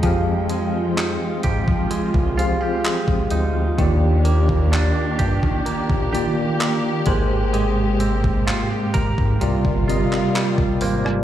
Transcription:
<<
  \new Staff \with { instrumentName = "Tine electric piano" } { \time 4/4 \key f \dorian \tempo 4 = 64 <f c' g' aes' f''>4. r4 <f c' g' aes' f''>4 r8 | <ees bes f' g' d''>4. r4 <ees bes f' g' d''>4 <aes, aes g' bes' c''>8~ | <aes, aes g' bes' c''>4 r4 <c g f' bes' d''>8 <c g f' bes' ees''>4 c''16 d''16 | }
  \new Staff \with { instrumentName = "Clean electric guitar" } { \time 4/4 \key f \dorian <f aes ees' g'>8 aes8 ees'8 g'8 aes8 f'16 g'16 aes8 ees'8 | ees8 bes8 d'8 g'8 bes8 g'8 bes8 aes8 | aes8 c'8 f'16 g'16 bes'8 c8 f'8 g8 bes8 | }
  \new Staff \with { instrumentName = "String section" } { \clef bass \time 4/4 \key f \dorian << { g''1 | g'1~ | g'2 f'2 | } \\ { <f aes f'>1 | <ees bes d'>2.~ <ees bes d'>8 <c aes>8~ | <c aes>2 <c g>2 | } >> }
  \new Staff \with { instrumentName = "Analog synth bass" } { \clef bass \time 4/4 \key f \dorian f,4~ f,16 r16 aes,16 f16 c,16 c,8 r8. d,8 | ees,4~ ees,16 r16 g,16 ees16 bes,,16 bes,,8 r8. aes,,8~ | aes,,4~ aes,,16 r16 aes,,16 aes,16 c,16 g,,8 r8. aes,,8 | }
  \new DrumStaff \with { instrumentName = "Drums" } \drummode { \time 4/4 <hh bd>8 hh8 <hc hh>8 <hh bd>16 bd16 hh16 bd16 hh8 <hc hh>16 bd16 hh8 | <hh bd>8 hh16 bd16 <hc hh>8 <hh bd>16 bd16 hh16 bd16 hh8 <hc hh>8 <hh bd>8 | hh8 hh16 bd16 <hc hh>8 <hh bd>16 bd16 hh16 bd16 hh16 hc16 <hc hh>16 bd16 hho16 ss16 | }
>>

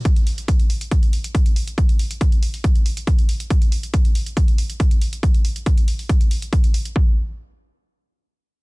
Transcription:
\new DrumStaff \with { instrumentName = "Drums" } \drummode { \time 4/4 \tempo 4 = 139 <hh bd>16 hh16 hho16 hh16 <hh bd>16 hh16 hho16 hh16 <hh bd>16 hh16 hho16 hh16 <hh bd>16 hh16 hho16 hh16 | <hh bd>16 hh16 hho16 hh16 <hh bd>16 hh16 hho16 hho16 <hh bd>16 hh16 hho16 hh16 <hh bd>16 hh16 hho16 hh16 | <hh bd>16 hh16 hho16 hh16 <hh bd>16 hh16 hho16 hh16 <hh bd>16 hh16 hho16 hh16 <hh bd>16 hh16 hho16 hh16 | <hh bd>16 hh16 hho16 hh16 <hh bd>16 hh16 hho16 hho16 <hh bd>16 hh16 hho16 hh16 <hh bd>16 hh16 hho16 hh16 |
bd4 r4 r4 r4 | }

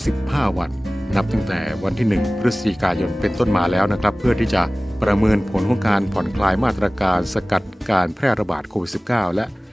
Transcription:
<<
  \new Staff \with { instrumentName = "Nylon-string guitar" } { \time 4/4 \key c \minor \tempo 4 = 114 << { <g bes ees'>4 r8 <g des' e'>4 <g cis' e'>4. | <aes c' f'>4 r8 <f b ees'>4 <f ces' ees'>4. | <g bes ees'>4. <g bes ees'>4 <g bes ees'>4. | <g bes ees'>4. <g bes ees'>4 <g bes ees'>4. | } \\ { c2 a,2 | d2 des2 | c2 g,2 | c2 g,2 | } >> }
  \new Staff \with { instrumentName = "Upright bass" } { \clef bass \time 4/4 \key c \minor c,2 a,,8 e,4 a,,8 | d,2 des,8 aes,,4 des,8 | c,2 g,8 g,4 c,8 | c,2 g,8 g,4 c,8 | }
>>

